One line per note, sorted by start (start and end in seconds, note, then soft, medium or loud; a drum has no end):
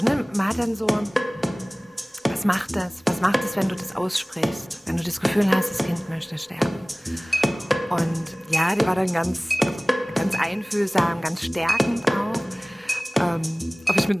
0.07 0.20 E1 medium
0.07 kick medium
0.07 shaker soft
0.35 shaker medium
0.50 0.60 E2 medium
0.50 shaker soft
0.61 shaker soft
0.89 1.34 E1 medium
0.89 kick loud
0.89 shaker medium
1.05 shaker soft
1.16 cross-stick medium
1.16 shaker soft
1.32 1.67 B1 medium
1.43 kick loud
1.43 shaker medium
1.60 shaker soft
1.71 1.84 E1 medium
1.71 shaker soft
1.98 shaker medium
2.14 shaker soft
2.25 2.38 E1 medium
2.25 kick medium
2.25 shaker soft
2.53 shaker medium
2.69 2.78 E2 medium
2.69 shaker soft
2.80 shaker soft
3.07 3.52 E1 medium
3.07 kick loud
3.07 shaker medium
3.23 shaker soft
3.34 kick medium
3.34 cross-stick medium
3.34 shaker soft
3.50 3.86 B1 medium
3.62 kick medium
3.62 shaker medium
3.78 shaker soft
3.89 4.02 E1 medium
3.89 shaker soft
4.16 shaker medium
4.32 shaker soft
4.43 4.57 E1 medium
4.43 kick loud
4.43 shaker soft
4.71 shaker medium
4.87 4.96 E2 medium
4.87 shaker soft
4.98 shaker soft
5.25 5.70 E1 medium
5.25 kick loud
5.25 shaker medium
5.41 shaker soft
5.52 cross-stick medium
5.52 shaker soft
5.68 6.04 B1 medium
5.80 kick loud
5.80 shaker medium
5.96 shaker soft
6.62 6.75 E1 medium
6.62 kick loud
6.62 shaker soft
6.89 shaker medium
7.05 7.14 E2 medium
7.05 shaker soft
7.17 shaker soft
7.33 claves medium
7.43 7.89 E1 medium
7.43 kick loud
7.43 shaker medium
7.60 shaker soft
7.71 kick loud
7.71 cross-stick medium
7.71 shaker soft
7.87 8.22 B1 medium
7.98 kick medium
7.98 shaker medium
8.15 shaker soft
8.26 8.39 E1 medium
8.26 shaker soft
8.53 claves medium
8.53 shaker medium
8.69 shaker soft
8.80 8.93 E1 loud
8.80 kick loud
8.80 shaker soft
9.08 shaker medium
9.23 9.33 E2 medium
9.23 shaker soft
9.35 shaker soft
9.51 claves medium
9.62 10.07 E1 medium
9.62 kick loud
9.62 shaker medium
9.78 shaker soft
9.89 cross-stick medium
9.89 shaker soft
10.05 10.40 B1 medium
10.16 kick loud
10.16 shaker medium
10.33 claves medium
10.33 shaker soft
10.44 10.57 E1 medium
10.44 shaker soft
10.71 shaker medium
10.87 shaker soft
10.98 11.11 E1 loud
10.98 kick loud
10.98 shaker soft
11.25 shaker medium
11.42 11.51 E2 medium
11.42 shaker soft
11.53 shaker soft
11.69 claves medium
11.80 12.25 E1 medium
11.80 kick loud
11.80 shaker medium
11.96 shaker soft
12.07 kick loud
12.07 cross-stick medium
12.07 shaker soft
12.24 12.59 B1 medium
12.34 kick medium
12.34 shaker medium
12.51 shaker soft
12.62 12.75 E1 medium
12.62 shaker soft
12.89 claves medium
12.89 shaker medium
13.05 shaker soft
13.16 13.30 E1 loud
13.16 kick loud
13.16 shaker soft
13.44 shaker medium
13.60 13.69 E2 medium
13.60 shaker soft
13.71 shaker soft
13.87 claves medium
13.98 14.09 E1 medium
13.98 kick loud
13.98 shaker medium